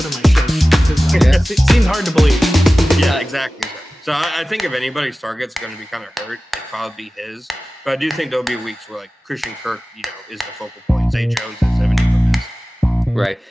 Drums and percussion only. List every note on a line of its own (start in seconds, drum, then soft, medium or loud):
0.00 open hi-hat medium
0.00 shaker medium
0.12 closed hi-hat medium
0.12 shaker medium
0.24 kick loud
0.24 shaker loud
0.36 clap medium
0.36 closed hi-hat medium
0.36 shaker medium
0.48 open hi-hat medium
0.48 shaker soft
0.61 closed hi-hat medium
0.61 shaker medium
0.73 kick loud
0.73 snare medium
0.73 clap loud
0.73 shaker medium
0.85 closed hi-hat medium
0.85 shaker medium
0.97 open hi-hat medium
0.97 shaker medium
1.09 closed hi-hat medium
1.09 shaker medium
1.21 kick loud
1.21 shaker medium
1.33 closed hi-hat medium
1.33 shaker medium
1.45 open hi-hat medium
1.45 shaker soft
1.57 closed hi-hat medium
1.57 shaker medium
1.69 kick loud
1.69 snare loud
1.69 clap loud
1.69 shaker medium
1.82 closed hi-hat medium
1.82 shaker medium
1.94 open hi-hat medium
1.94 shaker medium
2.06 closed hi-hat medium
2.06 shaker medium
2.18 kick loud
2.18 snare medium
2.18 shaker loud
2.30 snare medium
2.30 closed hi-hat medium
2.30 shaker medium
2.42 snare medium
2.42 open hi-hat medium
2.42 shaker soft
2.54 snare medium
2.54 closed hi-hat medium
2.54 shaker medium
2.66 kick loud
2.66 snare loud
2.66 shaker medium
2.78 snare medium
2.78 closed hi-hat medium
2.78 shaker medium
2.90 snare loud
2.90 open hi-hat medium
2.90 shaker medium
3.03 snare loud
3.03 closed hi-hat medium
3.03 shaker medium
3.63 finger snap loud
4.23 finger snap medium
4.60 finger snap loud
5.56 finger snap loud
6.17 finger snap medium
6.53 finger snap medium
7.50 finger snap loud
8.11 finger snap medium
8.47 finger snap loud
9.43 finger snap loud
10.04 finger snap medium
10.40 finger snap loud
11.37 finger snap loud
11.98 finger snap medium
12.34 finger snap loud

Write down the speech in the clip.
it on my show sheet because yeah. it seemed hard to believe. Yeah, exactly. So, so I, I, think if anybody's targets are going to be kind of hurt, it'd probably be his. But I do think there'll be weeks where like Christian Kirk, you know, is the focal point. Zay Jones is, Evan Engram is. Right.